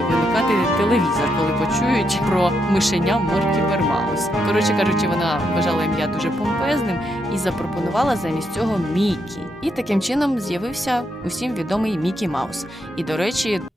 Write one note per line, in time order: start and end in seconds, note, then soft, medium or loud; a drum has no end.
0.09 0.54 A#1 medium
0.09 0.38 A#3 medium
0.09 0.23 A#3 loud
0.09 0.59 F4 loud
0.09 0.35 A#4 loud
0.09 0.34 A#5 loud
0.09 concert bass drum medium
0.09 snare medium
0.36 0.63 C4 medium
0.36 0.62 C4 loud
0.36 0.46 F4 medium
0.36 0.46 A#4 medium
0.36 0.61 C5 loud
0.36 0.61 C6 medium
0.36 0.63 C6 loud
0.63 1.02 F2 medium
0.63 0.75 D4 loud
0.63 0.90 D4 loud
0.63 1.16 G4 medium
0.63 0.75 D5 loud
0.63 0.89 D6 loud
0.63 0.88 D6 loud
0.63 concert bass drum medium
0.63 snare medium
0.88 1.01 A#3 medium
0.88 1.16 A#3 loud
0.88 0.99 F4 medium
0.88 1.01 A#4 medium
0.88 0.99 A#4 medium
0.88 1.13 A#5 loud
0.88 1.14 A#5 loud
1.15 1.60 C#2 medium
1.15 1.48 G#3 medium
1.15 1.65 G#3 loud
1.15 1.53 F4 medium
1.15 1.64 G#4 loud
1.15 1.68 G#5 loud
1.15 1.65 G#5 medium
1.15 concert bass drum medium
1.15 snare medium
1.15 crash medium
1.42 1.51 F4 medium
1.42 1.51 A#4 medium
1.42 snare medium
1.55 snare medium
1.68 2.13 C#2 medium
1.68 1.95 A#3 loud
1.68 2.18 G4 medium
1.68 1.95 A#4 loud
1.68 1.93 A#5 medium
1.68 1.95 A#5 loud
1.68 concert bass drum medium
1.68 snare medium
1.94 2.22 G3 medium
1.94 2.20 G3 loud
1.94 2.04 F4 medium
1.94 2.07 G4 medium
1.94 2.04 A#4 medium
1.94 2.20 G5 medium
1.94 2.22 G5 medium
1.94 snare medium
2.08 snare medium
2.21 2.65 C#2 medium
2.21 2.99 G#3 medium
2.21 3.01 G#3 loud
2.21 2.46 F4 medium
2.21 2.97 G#4 medium
2.21 2.97 G#5 medium
2.21 3.01 G#5 medium
2.21 concert bass drum medium
2.21 snare medium
2.47 2.57 F4 medium
2.47 2.73 G#4 medium
2.47 2.57 A#4 medium
2.47 snare medium
2.62 snare medium
2.74 3.18 C#2 medium
2.74 2.86 A#4 medium
2.74 concert bass drum medium
3.00 3.12 A#3 medium
3.00 3.13 A#3 loud
3.00 3.10 F4 medium
3.00 3.12 G#4 medium
3.00 3.10 A#4 medium
3.00 3.27 A#4 medium
3.00 3.27 A#5 medium
3.00 3.26 A#5 medium
3.00 snare medium
3.27 3.71 D#2 medium
3.27 3.81 G3 medium
3.27 3.77 G3 loud
3.27 3.80 G4 medium
3.27 3.52 G4 medium
3.27 3.77 G5 medium
3.27 3.77 G5 loud
3.27 concert bass drum medium
3.27 snare medium
3.53 3.63 D#4 medium
3.53 3.78 A#4 medium
3.53 3.63 A#4 medium
3.53 snare medium
3.67 snare medium
3.79 4.24 A#1 medium
3.79 4.04 A#3 loud
3.79 4.05 A#3 medium
3.79 4.30 G4 medium
3.79 3.92 A#4 medium
3.79 4.04 A#5 medium
3.79 4.05 A#5 medium
3.79 concert bass drum medium
3.79 snare medium
4.06 4.31 G3 medium
4.06 4.18 G3 loud
4.06 4.16 D#4 medium
4.06 4.18 G4 medium
4.06 4.16 A#4 medium
4.06 4.31 G5 medium
4.06 4.32 G5 medium
4.06 snare medium
4.20 snare medium
4.32 4.77 G#2 medium
4.32 5.08 G#3 loud
4.32 5.14 G#3 loud
4.32 4.60 F4 medium
4.32 5.08 G#4 loud
4.32 5.08 G#5 loud
4.32 5.09 G#5 medium
4.32 concert bass drum medium
4.32 snare medium
4.59 4.69 D#4 medium
4.59 5.35 D#4 medium
4.59 4.69 G#4 medium
4.59 4.69 C5 medium
4.59 snare medium
4.72 snare medium
4.85 5.30 D#2 medium
4.85 concert bass drum medium
5.12 5.38 C4 medium
5.12 5.39 C4 loud
5.12 5.22 D#4 medium
5.12 5.22 G#4 medium
5.12 5.37 C5 medium
5.12 5.22 C5 medium
5.12 5.39 C6 medium
5.12 5.37 C6 medium
5.12 snare medium
5.38 5.82 F2 medium
5.38 6.14 G#3 loud
5.38 6.14 G#3 medium
5.38 5.51 F4 medium
5.38 6.14 G#4 medium
5.38 6.14 G#5 medium
5.38 concert bass drum medium
5.38 snare medium
5.38 crash soft
5.65 5.74 F4 medium
5.65 5.74 G#4 medium
5.65 5.77 G#4 medium
5.65 5.74 C5 medium
5.65 snare medium
5.78 snare medium
5.91 6.36 C2 medium
5.91 6.03 A#4 medium
5.91 concert bass drum medium
5.91 snare medium
6.18 6.30 C4 medium
6.18 6.43 C4 medium
6.18 6.27 F4 medium
6.18 6.30 G#4 medium
6.18 6.28 G#4 medium
6.18 6.28 C5 medium
6.18 6.45 C5 medium
6.18 6.24 C6 medium
6.18 6.43 C6 medium
6.18 snare medium
6.31 snare medium
6.44 6.88 C#2 medium
6.44 7.20 A#3 loud
6.44 7.20 A#3 medium
6.44 6.94 A#4 medium
6.44 7.20 A#4 medium
6.44 7.20 A#5 medium
6.44 concert bass drum medium
6.44 snare medium
6.71 6.80 F4 medium
6.71 6.80 G#4 medium
6.71 6.80 A#4 medium
6.71 snare medium
6.84 snare medium
6.96 7.41 C#2 medium
6.96 7.46 F4 medium
6.96 concert bass drum medium
7.23 7.50 G#3 medium
7.23 7.48 G#3 medium
7.23 7.33 F4 medium
7.23 7.33 G#4 medium
7.23 7.50 G#4 medium
7.23 7.33 A#4 medium
7.23 7.50 G#5 medium
7.23 7.48 G#5 medium
7.23 snare medium
7.49 7.94 D#2 medium
7.49 9.31 G3 medium
7.49 9.32 G3 medium
7.49 7.98 G4 medium
7.49 9.35 G4 medium
7.49 9.31 G5 medium
7.49 9.32 G5 medium
7.49 concert bass drum medium
7.49 snare medium
7.76 7.86 D#4 medium
7.76 7.86 G4 medium
7.76 7.87 A#4 medium
7.76 snare medium
7.90 snare medium
8.02 8.42 A#1 medium
8.02 8.52 D#4 medium
8.02 concert bass drum medium
8.02 snare medium
8.29 8.39 D#4 medium
8.29 8.39 G4 medium
8.29 8.39 A#4 medium
8.29 snare medium
8.43 snare medium
8.55 9.00 D#2 medium
8.55 8.82 G4 medium
8.55 concert bass drum medium
8.55 snare medium
8.82 8.94 D#4 medium
8.82 8.93 D#4 medium
8.82 8.93 G4 medium
8.82 8.93 A#4 medium
9.09 9.53 A#1 medium
9.09 9.58 G4 medium
9.09 concert bass drum medium
9.09 snare medium
9.36 9.45 D#4 medium
9.36 9.46 G4 medium
9.36 9.45 A#4 medium
9.61 10.06 G#1 soft
9.61 10.16 F4 soft
9.61 9.74 G#4 medium
9.61 11.70 C5 soft
9.61 11.70 D#5 soft
9.61 concert bass drum medium
9.88 9.98 C4 soft
9.88 9.98 D#4 soft
9.88 9.98 G#4 soft
9.88 10.01 C#5 medium
9.88 snare soft
10.14 10.59 D#2 soft
10.14 11.71 D#4 soft
10.14 10.26 C5 soft
10.14 concert bass drum medium
10.41 10.51 C4 soft
10.41 10.51 D#4 soft
10.41 10.51 G#4 soft
10.41 10.54 A#4 medium
10.41 snare soft
10.67 11.12 G#1 soft
10.67 11.05 G#4 medium
10.67 concert bass drum medium
10.95 11.04 C4 soft
10.95 11.04 D#4 soft
10.95 11.04 G#4 soft
10.95 snare soft
11.08 11.20 G4 medium
11.21 11.65 D#2 soft
11.21 11.33 F4 medium
11.21 concert bass drum medium
11.48 11.57 C4 soft
11.48 11.57 D#4 soft
11.48 11.72 D#4 medium
11.48 11.57 G#4 soft
11.48 snare soft
11.72 12.18 A#1 medium
11.72 12.75 C#4 medium
11.72 11.99 G4 medium
11.72 12.76 A#4 soft
11.72 12.76 C#5 medium
11.72 concert bass drum medium
12.00 12.10 A#3 soft
12.00 12.10 C#4 soft
12.00 12.13 F4 medium
12.00 snare soft
12.27 12.71 A#1 medium
12.27 12.65 G4 medium
12.27 concert bass drum medium
12.53 12.63 A#3 soft
12.53 12.63 C#4 soft
12.53 snare soft
12.68 12.80 A#4 medium
12.79 13.24 C2 medium
12.79 13.68 C4 medium
12.79 12.92 G#4 medium
12.79 13.68 G#4 medium
12.79 13.68 C5 medium
12.79 concert bass drum medium
13.06 13.16 G#3 soft
13.06 13.16 C4 soft
13.06 13.16 D#4 soft
13.06 13.19 A#4 medium
13.06 snare soft
13.32 13.68 C2 medium
13.32 13.58 C5 medium
13.32 concert bass drum medium
13.60 13.68 G#3 soft
13.60 13.68 C4 soft
13.60 13.68 D#4 soft
13.60 13.68 G#4 medium
13.60 snare soft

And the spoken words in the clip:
вимикати телевізор, коли почують про мишеня Мортімер Маус. Коротше кажучи, вона вважала ім'я дуже помпезним і запропонувала замість цього Мікі. І таким чином з'явився усім відомий Мікі Маус. І, до речі,